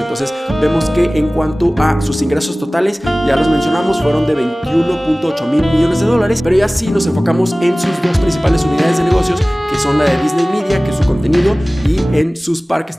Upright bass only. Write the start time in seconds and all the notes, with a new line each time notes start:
0.49 A1
0.81 A1
1.65 G1
1.77 G#1
2.08 D#2
3.04 G1
3.88 muted upright bass stroke
3.99 A#1
4.63 G1
5.59 E1
5.91 E1
6.75 E2
6.87 D#2
7.18 A#2
8.14 D2
8.99 muted upright bass stroke
9.12 F#2
9.74 D2
10.70 C2
11.02 C2
11.86 A#1
11.98 B1